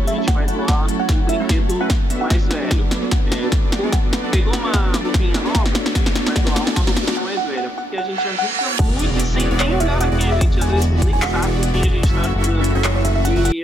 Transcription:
Already playing: string section F#3 E4 A4
0.07 analog polysynth A3 C#4 E4 F#4 C#5, fm electric piano E5, closed hi-hat
0.18 fm electric piano E5
0.28 fm electric piano F#5, kick, snare, closed hi-hat
0.39 analog polysynth A3 C#4 E4 F#4 C#5
0.48 fm electric piano F#5, closed hi-hat
0.59 fm electric piano F#5
0.68 kick, snare, closed hi-hat
0.88 closed hi-hat
0.99 analog polysynth A3 C#4 E4 F#4 C#5, fm electric piano F#5
1.09 kick, snare, closed hi-hat
1.29 fm electric piano E5, closed hi-hat
1.40 analog polysynth A3 C#4 E4 F#4 C#5
1.49 kick, snare, closed hi-hat
1.70 closed hi-hat
1.80 analog polysynth A3 C#4 E4 F#4 B4, fm electric piano F#5
1.90 kick, snare, closed hi-hat
2.10 analog polysynth B3 D4 F#4 A4 E5, string section D4 B4, closed hi-hat
2.21 fm electric piano F#5
2.30 kick, snare, closed hi-hat, riser
2.51 snare, closed hi-hat
2.62 analog polysynth B3 D4 F#4 A4 D5
2.71 kick, snare, closed hi-hat
2.91 snare, closed hi-hat
3.02 analog polysynth B3 D4 F#4 A4 D5
3.11 analog polysynth B3 F#4, fm electric piano F#5, kick, snare, closed hi-hat
3.32 snare, closed hi-hat
3.43 analog polysynth B3 D4 F#4 A4 D5
3.52 kick, snare, closed hi-hat
3.72 snare, closed hi-hat
3.83 analog polysynth B3 D4 F#4 A4 D5
3.92 analog polysynth B3 D4 F#4 A4 D5, fm electric piano F#5, kick, snare, closed hi-hat
4.13 snare, closed hi-hat
4.24 analog polysynth B3 D4 F#4 A4 D5
4.33 kick, snare, closed hi-hat
4.53 snare, closed hi-hat
4.64 analog polysynth B3 D4 F#4 A4 D5
4.74 analog polysynth B3 D4 F#4 A4 D5, fm electric piano F#5, kick, snare, closed hi-hat
4.94 snare, closed hi-hat
5.05 analog polysynth B3 D4 F#4 A4 D5
5.14 kick, snare, closed hi-hat
5.34 snare, closed hi-hat
5.45 analog polysynth B3 D4 F#4 A4 D5
5.55 string section A3 D4 C#5, analog polysynth B3 A4, fm electric piano F#5, kick, snare, closed hi-hat
5.66 snare
5.75 snare, closed hi-hat
5.86 analog polysynth B3 D4 F#4 A4 D5, snare
5.95 analog polysynth B3, fm electric piano F#5, kick, snare, closed hi-hat
6.06 snare
6.15 snare, closed hi-hat
6.26 analog polysynth B3 D4 F#4 A4 D5, snare
6.36 analog polysynth B3 D4 D5, fm electric piano F#5, kick, snare, closed hi-hat
6.47 snare
6.56 snare, closed hi-hat
6.67 analog polysynth B3 D4 F#4 A4 D5, snare
6.76 fm electric piano F#5, kick, snare, closed hi-hat
6.87 snare
6.97 snare, closed hi-hat
7.08 analog polysynth B3 D4 F#4 A4 D5, snare
7.17 fm electric piano F#5
7.37 fm electric piano F#5
7.57 fm electric piano F#5
7.78 fm electric piano F#5
7.98 fm electric piano F#5, reverse cymbal
8.18 fm electric piano F#5
8.38 fm electric piano F#5
8.59 fm electric piano F#5
8.79 analog synth bass E1, string section D3 G#3 F#4, analog polysynth B3 E4 F#4 G#4 D5, fm electric piano F#5, kick, closed hi-hat, crash, impact
8.99 closed hi-hat
9.10 analog synth bass E1, analog polysynth B3 E4 F#4 G#4 D5
9.20 closed hi-hat
9.40 closed hi-hat
9.51 analog synth bass E1, analog polysynth B3 E4 F#4 G#4 D5
9.60 fm electric piano C#5, clap, closed hi-hat
9.71 fm electric piano C#5
9.80 analog synth bass E1, analog polysynth B3 E4 F#4 G#4 D5, fm electric piano E5, closed hi-hat
9.91 fm electric piano E5
10.01 fm electric piano F#5, closed hi-hat
10.11 analog synth bass E1, analog polysynth B3 E4 F#4 G#4 D5
10.21 closed hi-hat
10.32 fm electric piano E5
10.41 analog synth bass E1, analog polysynth B3 F#4, kick, closed hi-hat
10.61 fm electric piano G#5, closed hi-hat
10.72 analog synth bass E1, analog polysynth B3 E4 F#4 G#4 D5, fm electric piano G#5
10.82 closed hi-hat
11.02 kick, closed hi-hat
11.13 analog synth bass E1, analog polysynth B3 E4 F#4 G#4 D5, fm electric piano G#5
11.22 fm electric piano F#5, clap, closed hi-hat
11.42 analog synth bass E1, analog polysynth B3 E4 F#4 G#4 D5, closed hi-hat
11.63 closed hi-hat
11.74 analog synth bass E1, analog polysynth B3 E4 F#4 G#4 D5
11.83 kick, closed hi-hat
12.03 analog synth bass F#1, string section E3 A3, analog polysynth C#4 E4 F#4 A4 E5, kick, closed hi-hat
12.24 closed hi-hat
12.35 analog synth bass F#1, analog polysynth C#4 E4 F#4 A4 E5
12.44 closed hi-hat
12.64 closed hi-hat
12.75 analog synth bass F#1, analog polysynth C#4 E4 F#4 A4 E5
12.84 fm electric piano C#5, clap, closed hi-hat
12.95 fm electric piano C#5
13.05 analog synth bass F#1, analog polysynth C#4 E4 F#4 A4 E5, fm electric piano E5, closed hi-hat
13.15 fm electric piano E5
13.25 fm electric piano F#5, closed hi-hat
13.36 analog synth bass F#1, analog polysynth C#4 E4 F#4 A4 E5
13.45 fm electric piano F#5, closed hi-hat

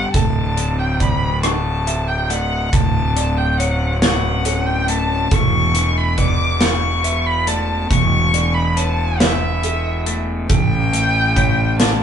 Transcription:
Already playing: clean electric guitar G3 B3 G4, felt piano A4, violin F#5
0.14 fingered electric bass D1, clean electric guitar D2, felt piano A4, violin A5, kick, closed hi-hat
0.57 clean electric guitar D3, closed hi-hat
0.79 violin G5
1.00 felt piano D5, violin B5, kick, closed hi-hat
1.43 clean electric guitar F#4, violin A5, cross-stick, closed hi-hat
1.87 felt piano E5, closed hi-hat
2.08 violin G5
2.29 clean electric guitar A3, felt piano D5, violin F#5, closed hi-hat
2.73 fingered electric bass D1, clean electric guitar D2, violin A5, kick, closed hi-hat
3.16 clean electric guitar D3, felt piano D5, closed hi-hat
3.37 violin G5
3.58 clean electric guitar C#4, felt piano C#5, violin F#5, closed hi-hat
4.02 clean electric guitar F#4, felt piano B4, violin F#5, snare, closed hi-hat
4.45 clean electric guitar C#4, felt piano A4, closed hi-hat
4.66 violin G5
4.88 clean electric guitar A3, violin A5, closed hi-hat
5.31 fingered electric bass E1, clean electric guitar E2, felt piano A4, violin C#6, kick, closed hi-hat
5.75 clean electric guitar E3, closed hi-hat
5.97 violin B5
6.18 clean electric guitar B3, felt piano D5, violin D6, kick, closed hi-hat
6.61 clean electric guitar E4, violin C#6, snare, closed hi-hat
7.04 clean electric guitar B3, felt piano E5, closed hi-hat
7.26 violin B5
7.47 clean electric guitar A3, felt piano D5, violin A5, closed hi-hat
7.90 fingered electric bass E1, clean electric guitar E2, violin C#6, kick, closed hi-hat
8.34 clean electric guitar E3, felt piano D5, closed hi-hat
8.54 violin B5
8.77 clean electric guitar B3, felt piano C#5, violin A5, closed hi-hat
9.20 clean electric guitar E4, felt piano B4, violin E5, snare, closed hi-hat
9.63 clean electric guitar B3, felt piano A4, closed hi-hat
10.06 clean electric guitar A3, closed hi-hat
10.49 fingered electric bass A1, clean electric guitar A2, felt piano A4, violin G5, kick, closed hi-hat
10.93 clean electric guitar A3, closed hi-hat
11.36 clean electric guitar E4, felt piano C#5, kick, closed hi-hat
11.80 clean electric guitar A4, violin A5, snare, closed hi-hat

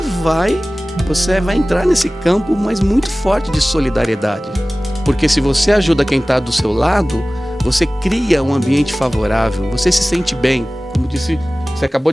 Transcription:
Already playing: 808-style bass F1, synth keys F3 E4 G4 A4, clean electric guitar F3 A3, glass harmonica A4 G5 E6
0.00 clean electric guitar G4
0.48 808-style bass C2, clean electric guitar A3, closed hi-hat
0.63 closed hi-hat
0.78 closed hi-hat
0.89 closed hi-hat
0.96 808-style bass F1, synth keys F3 E5, clean electric guitar F3, kick, closed hi-hat
1.00 clean electric guitar F4 G4, synth keys G4 C5
1.50 clean electric guitar D4 G4
1.80 clean electric guitar E4
2.01 clean electric guitar A3 E4 G4, finger snap, closed hi-hat
2.81 808-style bass F1, kick
3.03 clean electric guitar A3 A4, closed hi-hat
3.48 clean electric guitar B4
3.53 808-style bass F1, clean electric guitar G4 C5, kick, closed hi-hat
4.04 clean electric guitar A3 E4 G4, finger snap, closed hi-hat
4.52 808-style bass G1, synth keys G3 A4 F#5, clean electric guitar G3, glass harmonica F#5 B5, closed hi-hat
4.58 synth keys B4
4.70 closed hi-hat
4.85 closed hi-hat
4.95 closed hi-hat
5.06 808-style bass G1, clean electric guitar G3 A4, kick, closed hi-hat
5.57 clean electric guitar E4
5.86 808-style bass B1, clean electric guitar F#4
6.08 clean electric guitar B3 F#4 A4 B4, finger snap, closed hi-hat
6.59 808-style bass B1, clean electric guitar A4, kick
7.09 clean electric guitar B3, closed hi-hat
7.39 808-style bass A1
7.60 808-style bass G1, clean electric guitar A4, kick, closed hi-hat
8.11 clean electric guitar B3 G4 A4, finger snap, closed hi-hat
8.41 808-style bass G2
8.59 synth keys G3 F#4, clean electric guitar B3, closed hi-hat
8.63 synth keys A4 D5
8.77 808-style bass G1, closed hi-hat
8.92 clean electric guitar A4, closed hi-hat
9.02 closed hi-hat
9.13 808-style bass G1, clean electric guitar G3 A4 B4, kick, closed hi-hat
9.63 clean electric guitar E4
9.93 clean electric guitar F#4
10.14 clean electric guitar B3 F#4 A4, finger snap, closed hi-hat
10.95 808-style bass D2, kick
11.16 clean electric guitar B3, closed hi-hat
11.67 clean electric guitar G4, closed hi-hat

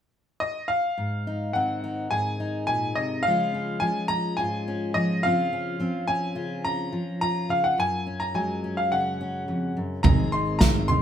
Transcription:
0.40 upright piano D#5
0.68 upright piano F5
0.98 steel-string acoustic guitar G#2
1.27 steel-string acoustic guitar D#4
1.53 steel-string acoustic guitar D#3 C4, upright piano F#5
1.84 steel-string acoustic guitar D#4
2.11 steel-string acoustic guitar G#2 G#4, upright piano G#5
2.40 steel-string acoustic guitar D#4
2.67 steel-string acoustic guitar A#2, upright piano G#5
2.95 steel-string acoustic guitar C3, upright piano D#5
3.23 steel-string acoustic guitar C#3, upright piano F5
3.27 steel-string acoustic guitar F3 G#3 C#4 F4
3.54 steel-string acoustic guitar C#4
3.80 steel-string acoustic guitar F3 G#3, upright piano G#5
4.08 steel-string acoustic guitar C#4, upright piano A#5
4.37 steel-string acoustic guitar G#2 F4, upright piano G#5
4.68 steel-string acoustic guitar C#4
4.94 steel-string acoustic guitar F3, upright piano D#5
5.23 steel-string acoustic guitar C#3 F3 C4 C#4 F4, upright piano F5
5.53 steel-string acoustic guitar C#4
5.80 steel-string acoustic guitar F3 C4
6.08 steel-string acoustic guitar C#4, upright piano G#5
6.35 steel-string acoustic guitar C#3 F4
6.65 steel-string acoustic guitar C#4, upright piano A#5
6.92 steel-string acoustic guitar F3
7.21 steel-string acoustic guitar F4, upright piano A#5
7.49 steel-string acoustic guitar C#3, upright piano F5
7.64 upright piano F#5
7.78 steel-string acoustic guitar F#2, upright piano G#5
8.07 steel-string acoustic guitar C#4
8.20 upright piano A#5
8.34 steel-string acoustic guitar F#3 G#3, upright piano G#5
8.64 steel-string acoustic guitar C#4
8.77 upright piano F5
8.92 steel-string acoustic guitar C#3 G#4, upright piano F#5
9.21 steel-string acoustic guitar C#4
9.48 steel-string acoustic guitar F2
9.77 steel-string acoustic guitar F#2
10.03 picked electric bass G#1, steel-string acoustic guitar G#2 D#3 C4 D#4, upright piano A#5, kick, floor tom
10.07 steel-string acoustic guitar G#4
10.32 steel-string acoustic guitar D#4, upright piano C6
10.59 steel-string acoustic guitar D#3, upright piano A#5, kick, snare
10.63 steel-string acoustic guitar C4
10.88 steel-string acoustic guitar D#4, upright piano C6, floor tom

